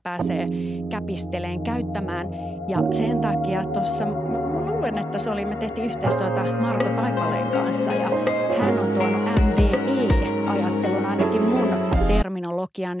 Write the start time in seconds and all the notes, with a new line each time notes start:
0.19 F2 D#3 F3 C4 G#4 F5
0.23 D#4 G#4 F5
2.75 C#3 D#3 A#3 C#4 F#4
2.79 D#2 F4 F5
2.88 F#4
6.04 A#2 A#3 C#4 C5
6.08 A#2 G#3 C#4 G#4 C5
6.44 G#4
6.80 C#4, cross-stick
7.17 C5
7.53 C#4
7.90 G#4
8.12 D#4 C5
8.27 C5 D#5, cross-stick
8.49 F4 C#5
8.60 G#2 F#3 G#3 A#4
8.64 C#4 F#4 A#4
9.00 G#3 A#4, swell
9.37 F#4, kick
9.58 kick
9.73 C#4, cross-stick
10.10 A#4, kick
10.47 C#4
10.83 F#4
11.18 F#2 F#3 A3 C#4 E4 G#4
11.22 A4
11.56 E4
11.91 F1 F3 C4 D#4 F4 G4 C5 D#5 F5 G#5, kick, crash
12.01 G#4
12.14 C4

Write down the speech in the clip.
pääsee käpisteleen käyttämään. Ja sen takia tuossa, mä, luulen, että se oli, me tehtiin yhteistyötä Marko Taipaleen kanssa ja hän on tuonut MVE-ajattelun ainakin mun terminologiaan,